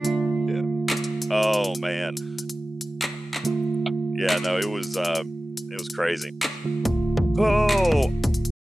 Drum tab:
HH |x-----------------------x-x-x----x-----x--x--x--|x-----------x-----x--x--------x-----x-----------|x-----------------------x-x-x----x-----x--x--x--|x-----------x-----x--x--------x-----x-----------|
CP |------------------------x-----------------------|------------------------------------x--------x--|------------------------x-----------------------|------------------------------------x-----------|
BD |------------------------------------------------|------------------------------------------------|------------------------------------------------|------------------------------------------------|

HH |x-----------------------x-x-x----x-----x--x--x--|
CP |------------------------x-----------------------|
BD |o--------o--------------------o--------o--------|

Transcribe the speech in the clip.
Yeah. Oh man. Yeah, no, it was um it was crazy. Oh